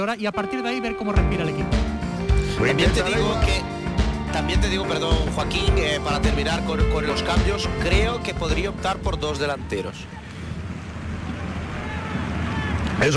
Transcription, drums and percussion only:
1.16 kick loud
1.16 closed hi-hat medium
1.31 snare soft
1.31 closed hi-hat soft
1.44 open hi-hat medium
1.60 closed hi-hat soft
1.72 kick medium
1.72 snare loud
1.72 clap medium
1.72 closed hi-hat medium
1.88 closed hi-hat medium
2.01 open hi-hat medium
2.17 closed hi-hat soft
2.29 kick loud
2.29 closed hi-hat medium
2.45 closed hi-hat medium
2.59 open hi-hat medium
2.71 closed hi-hat medium
2.86 kick loud
2.86 snare loud
2.86 clap medium
2.86 closed hi-hat medium
3.00 closed hi-hat soft
3.14 open hi-hat medium
3.28 closed hi-hat medium
3.42 kick loud
3.42 closed hi-hat medium
3.57 snare soft
3.57 closed hi-hat soft
3.70 open hi-hat medium
3.86 closed hi-hat soft
3.98 kick loud
3.98 snare loud
3.98 clap medium
3.98 closed hi-hat medium
4.13 closed hi-hat medium
4.27 open hi-hat medium
4.42 closed hi-hat soft
4.54 kick loud
4.54 closed hi-hat medium
4.70 closed hi-hat soft
4.84 open hi-hat medium
4.96 closed hi-hat soft
5.11 kick loud
5.11 snare medium
5.11 clap medium
5.11 closed hi-hat medium
5.26 closed hi-hat soft
5.40 open hi-hat medium
5.54 closed hi-hat medium
5.67 kick loud
5.67 closed hi-hat medium
5.83 closed hi-hat soft
5.95 open hi-hat medium
6.12 closed hi-hat soft
6.23 kick loud
6.23 snare loud
6.23 clap medium
6.23 closed hi-hat medium
6.39 closed hi-hat medium
6.52 open hi-hat medium
6.67 closed hi-hat soft
6.80 kick loud
6.80 closed hi-hat medium
6.95 closed hi-hat soft
7.09 open hi-hat medium
7.22 closed hi-hat soft
7.36 kick loud
7.36 snare loud
7.36 clap medium
7.36 closed hi-hat medium
7.51 closed hi-hat soft
7.65 open hi-hat medium
7.79 closed hi-hat medium
7.93 kick loud
7.93 closed hi-hat medium
8.08 snare soft
8.08 closed hi-hat soft
8.21 open hi-hat medium
8.37 closed hi-hat soft
8.49 kick loud
8.49 snare loud
8.49 clap medium
8.49 closed hi-hat medium
8.65 closed hi-hat medium
8.78 open hi-hat medium
8.93 closed hi-hat soft
9.05 kick loud
9.05 closed hi-hat medium
9.21 closed hi-hat medium
9.35 open hi-hat medium
9.47 closed hi-hat medium
9.62 kick loud
9.62 snare medium
9.77 snare medium
9.90 snare medium
10.06 snare loud

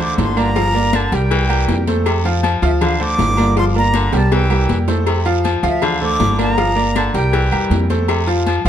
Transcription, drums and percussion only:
0.00 high conga soft
0.00 low conga medium
0.18 cowbell medium
0.18 high conga medium
0.18 low timbale medium
0.18 low agogo medium
0.18 short guiro medium
0.37 low agogo loud
0.37 short guiro medium
0.37 claves medium
0.56 cowbell loud
0.56 high conga soft
0.56 long guiro medium
0.74 high conga soft
0.74 low agogo medium
0.93 cowbell medium
0.93 high conga loud
0.93 low timbale medium
0.93 low agogo loud
0.93 short guiro medium
0.93 claves medium
1.12 cowbell medium
1.12 short guiro medium
1.31 cowbell loud
1.31 high conga soft
1.31 low agogo medium
1.31 long guiro medium
1.50 high conga soft
1.50 low agogo loud
1.50 claves medium
1.69 cowbell medium
1.69 high conga medium
1.69 low timbale medium
1.69 short guiro medium
1.87 cowbell medium
1.87 high conga medium
1.87 low agogo medium
1.87 short guiro medium
2.06 cowbell loud
2.06 high conga soft
2.06 low agogo loud
2.06 long guiro medium
2.06 claves medium
2.25 high conga soft
2.25 low agogo medium
2.43 cowbell medium
2.43 high conga medium
2.43 low timbale medium
2.43 low agogo medium
2.43 short guiro medium
2.63 cowbell medium
2.63 short guiro medium
2.81 cowbell loud
2.81 high conga soft
2.81 low conga medium
2.81 low agogo loud
2.81 long guiro medium
2.81 claves medium
3.00 high conga soft
3.00 low conga medium
3.19 cowbell medium
3.19 high conga medium
3.19 low timbale medium
3.19 low agogo medium
3.19 short guiro medium
3.37 high conga medium
3.37 low agogo loud
3.37 short guiro medium
3.37 claves medium
3.57 cowbell loud
3.57 long guiro medium
3.75 high conga soft
3.75 low agogo medium
3.94 cowbell medium
3.94 high conga loud
3.94 low timbale medium
3.94 low agogo loud
3.94 short guiro medium
3.94 claves medium
4.13 cowbell medium
4.13 high timbale medium
4.13 short guiro medium
4.31 cowbell loud
4.31 high conga soft
4.31 high timbale medium
4.31 low agogo medium
4.31 long guiro medium
4.50 high conga soft
4.50 low timbale medium
4.50 low agogo loud
4.50 claves medium
4.69 cowbell medium
4.69 high conga medium
4.69 short guiro medium
4.88 cowbell medium
4.88 high conga medium
4.88 low timbale medium
4.88 low agogo medium
4.88 short guiro medium
5.06 cowbell loud
5.06 high conga soft
5.06 low agogo loud
5.06 long guiro medium
5.06 claves medium
5.25 high conga soft
5.25 low agogo medium
5.44 cowbell medium
5.44 high conga medium
5.44 low timbale medium
5.44 low agogo medium
5.44 short guiro medium
5.63 cowbell medium
5.63 short guiro medium
5.82 cowbell loud
5.82 high conga soft
5.82 low conga medium
5.82 low agogo loud
5.82 long guiro medium
5.82 claves medium
6.02 high conga soft
6.02 low conga medium
6.20 cowbell medium
6.20 high conga medium
6.20 low timbale medium
6.20 low agogo medium
6.20 short guiro medium
6.39 high conga medium
6.39 low agogo loud
6.39 short guiro medium
6.39 claves medium
6.58 cowbell loud
6.58 high conga soft
6.58 long guiro medium
6.77 high conga soft
6.77 low agogo medium
6.95 cowbell medium
6.95 high conga loud
6.95 low timbale medium
6.95 low agogo loud
6.95 short guiro medium
6.95 claves medium
7.15 cowbell medium
7.15 short guiro medium
7.33 cowbell loud
7.33 high conga soft
7.33 low agogo medium
7.33 long guiro medium
7.52 high conga soft
7.52 low agogo loud
7.52 claves medium
7.71 cowbell medium
7.71 high conga medium
7.71 low timbale medium
7.71 short guiro medium
7.90 cowbell medium
7.90 high conga medium
7.90 low agogo medium
7.90 short guiro medium
8.08 cowbell loud
8.08 high conga soft
8.08 low agogo loud
8.08 long guiro medium
8.08 claves medium
8.27 high conga soft
8.27 low agogo medium
8.46 cowbell medium
8.46 high conga medium
8.46 low timbale medium
8.46 low agogo medium
8.46 short guiro medium

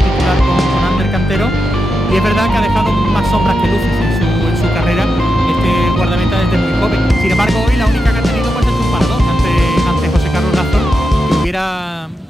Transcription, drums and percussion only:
0.01 kick medium
0.20 crash medium
0.39 kick loud
0.59 snare loud
0.59 crash medium
0.69 snare soft
7.10 kick loud
7.10 open hi-hat medium
7.30 open hi-hat medium
7.49 snare loud
7.49 open hi-hat medium
7.68 kick medium
7.68 open hi-hat soft
7.86 kick medium
7.86 open hi-hat medium
8.06 kick medium
8.06 open hi-hat medium
8.24 snare loud
8.24 open hi-hat medium
8.44 open hi-hat medium
8.63 kick loud
8.63 open hi-hat medium
8.82 open hi-hat medium
9.01 snare loud
9.01 open hi-hat medium
9.20 kick medium
9.20 open hi-hat medium
9.39 kick medium
9.39 open hi-hat medium
9.58 kick medium
9.58 open hi-hat medium
9.77 snare loud
9.77 open hi-hat medium
9.97 open hi-hat medium
10.16 kick loud
10.16 open hi-hat medium
10.35 open hi-hat medium
10.54 snare loud
10.54 open hi-hat medium
10.73 kick medium
10.73 open hi-hat soft
10.92 kick medium
10.92 open hi-hat medium
11.12 kick medium
11.12 open hi-hat medium
11.31 snare medium
11.31 open hi-hat medium

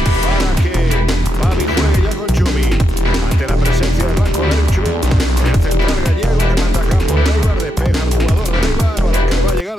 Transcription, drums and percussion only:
0.06 kick loud
0.06 closed hi-hat medium
0.06 crash medium
0.14 snare soft
0.14 shaker soft
0.23 closed hi-hat loud
0.23 closed hi-hat medium
0.23 shaker medium
0.32 snare medium
0.40 snare loud
0.40 closed hi-hat medium
0.57 kick loud
0.57 snare soft
0.57 closed hi-hat medium
0.57 closed hi-hat loud
0.57 shaker medium
0.74 closed hi-hat medium
0.74 open hi-hat medium
0.83 snare soft
0.91 closed hi-hat loud
0.91 closed hi-hat medium
0.91 shaker medium
1.09 snare loud
1.09 closed hi-hat medium
1.26 closed hi-hat medium
1.26 open hi-hat medium
1.26 shaker medium
1.34 snare medium
1.34 shaker soft
1.43 kick loud
1.43 closed hi-hat medium
1.51 snare medium
1.51 snare soft
1.51 shaker soft
1.60 closed hi-hat medium
1.60 closed hi-hat loud
1.60 shaker medium
1.77 snare loud
1.77 closed hi-hat medium
1.94 kick loud
1.94 closed hi-hat medium
1.94 shaker medium
2.11 closed hi-hat medium
2.29 closed hi-hat medium
2.29 closed hi-hat loud
2.29 shaker medium
2.37 kick loud
2.46 snare loud
2.46 closed hi-hat medium
2.54 snare soft
2.63 closed hi-hat medium
2.63 open hi-hat medium
2.63 shaker medium
2.71 snare medium
2.71 shaker soft
2.80 kick loud
2.80 closed hi-hat medium
2.89 snare soft
2.89 shaker soft
2.97 closed hi-hat medium
2.97 shaker medium
3.06 snare medium
3.14 snare loud
3.14 closed hi-hat medium
3.31 kick loud
3.31 snare soft
3.31 closed hi-hat medium
3.31 shaker medium
3.48 closed hi-hat medium
3.48 open hi-hat medium
3.57 snare soft
3.66 closed hi-hat medium
3.66 shaker medium
3.83 snare loud
3.83 closed hi-hat medium
4.00 closed hi-hat medium
4.00 open hi-hat medium
4.00 shaker medium
4.08 snare medium
4.08 shaker soft
4.17 kick loud
4.17 closed hi-hat medium
4.26 snare medium
4.26 snare soft
4.26 shaker soft
4.34 closed hi-hat medium
4.34 shaker medium
4.51 snare loud
4.51 closed hi-hat medium
4.68 kick loud
4.68 closed hi-hat medium
4.68 shaker medium
4.86 closed hi-hat medium
5.03 snare loud
5.03 closed hi-hat medium
5.03 shaker medium
5.11 kick loud
5.11 snare loud
5.11 closed hi-hat medium
5.20 snare loud
5.20 closed hi-hat medium
5.29 snare loud
5.29 closed hi-hat medium
5.37 snare loud
5.37 closed hi-hat medium
5.37 open hi-hat medium
5.37 shaker medium
5.46 snare medium
5.46 shaker soft
5.54 kick loud
5.54 closed hi-hat medium
5.63 snare soft
5.63 shaker soft
5.71 closed hi-hat medium
5.71 shaker medium
5.80 snare medium
5.88 snare loud
5.88 closed hi-hat medium
6.06 kick loud
6.06 snare soft
6.06 closed hi-hat medium
6.06 shaker medium
6.23 closed hi-hat medium
6.23 open hi-hat medium
6.31 snare soft
6.40 closed hi-hat medium
6.40 shaker medium
6.57 snare loud
6.57 closed hi-hat loud
6.57 closed hi-hat medium
6.74 closed hi-hat medium
6.74 open hi-hat medium
6.74 shaker medium
6.83 snare medium
6.83 shaker soft
6.91 kick loud
6.91 closed hi-hat medium
7.00 snare medium
7.00 snare soft
7.00 shaker soft
7.08 closed hi-hat medium
7.08 shaker medium
7.26 snare loud
7.26 closed hi-hat medium
7.43 kick loud
7.43 closed hi-hat medium
7.43 shaker medium
7.60 closed hi-hat medium
7.77 closed hi-hat medium
7.77 shaker medium
7.86 kick loud
7.94 snare loud
7.94 closed hi-hat medium
8.03 snare soft
8.11 closed hi-hat medium
8.11 open hi-hat medium
8.11 shaker medium
8.20 snare medium
8.20 shaker soft
8.28 kick loud
8.28 closed hi-hat medium
8.37 snare soft
8.37 shaker soft
8.46 closed hi-hat medium
8.46 closed hi-hat loud
8.46 shaker medium
8.54 snare medium
8.63 snare loud
8.63 closed hi-hat medium
8.80 kick loud
8.80 closed hi-hat loud
8.80 closed hi-hat medium
8.80 shaker medium
8.97 closed hi-hat medium
8.97 open hi-hat medium
9.06 snare soft
9.14 closed hi-hat medium
9.14 closed hi-hat loud
9.14 shaker medium
9.31 snare loud
9.31 closed hi-hat loud
9.31 closed hi-hat medium
9.48 closed hi-hat medium
9.48 open hi-hat medium
9.48 shaker medium
9.57 snare medium
9.57 shaker soft

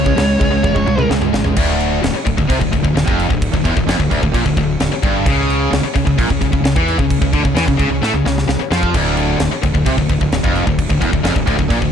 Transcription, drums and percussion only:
0.06 kick medium
0.17 snare loud
0.17 crash medium
0.41 kick medium
0.41 crash medium
0.64 kick loud
0.64 high tom medium
0.76 kick medium
0.88 mid tom medium
0.99 mid tom medium
1.11 snare medium
1.22 mid tom medium
1.34 snare loud
1.44 floor tom medium
1.56 kick loud
1.56 crash loud
1.56 crash medium
1.80 crash medium
2.04 snare loud
2.04 crash medium
2.27 kick medium
2.27 crash medium
2.38 kick medium
2.50 kick loud
2.50 crash medium
2.61 kick medium
2.73 kick medium
2.73 crash medium
2.85 kick medium
2.97 snare loud
2.97 crash medium
3.08 kick loud
3.19 crash medium
3.30 kick medium
3.42 kick loud
3.42 crash medium
3.54 kick medium
3.65 kick medium
3.65 crash medium
3.77 kick medium
3.88 snare loud
3.88 crash medium
4.00 kick medium
4.11 kick medium
4.11 crash medium
4.23 kick medium
4.34 kick loud
4.34 crash medium
4.46 kick medium
4.57 kick medium
4.57 crash medium
4.80 snare loud
4.80 crash medium
5.03 kick loud
5.03 crash medium
5.26 kick loud
5.26 crash medium
5.50 crash medium
5.73 snare loud
5.73 crash medium
5.96 kick medium
5.96 crash medium
6.07 kick medium
6.19 kick medium
6.19 crash medium
6.30 kick medium
6.42 kick medium
6.42 crash medium
6.53 kick medium
6.65 snare loud
6.65 crash medium
6.76 kick loud
6.88 crash medium
6.99 kick medium
7.10 kick loud
7.10 crash medium
7.22 kick medium
7.33 kick medium
7.33 crash medium
7.45 kick medium
7.56 snare loud
7.56 crash medium
7.68 kick medium
7.79 kick medium
7.79 crash medium
8.03 snare medium
8.26 snare medium
8.38 snare medium
8.49 snare medium
8.72 snare loud
8.83 kick medium
8.94 kick medium
8.94 crash loud
8.94 crash medium
9.17 crash medium
9.40 snare loud
9.40 crash medium
9.63 kick medium
9.63 crash medium
9.75 kick medium
9.86 kick loud
9.86 crash medium
9.98 kick medium
10.09 kick medium
10.09 crash medium
10.21 kick medium
10.32 snare loud
10.32 crash medium
10.44 kick loud
10.55 crash medium
10.67 kick medium
10.79 kick loud
10.79 crash medium
10.90 kick medium
11.02 kick medium
11.02 crash medium
11.13 kick medium
11.25 snare loud
11.25 crash medium
11.36 kick medium
11.47 kick medium
11.47 crash medium
11.59 kick medium
11.70 kick loud
11.70 crash medium
11.82 kick medium

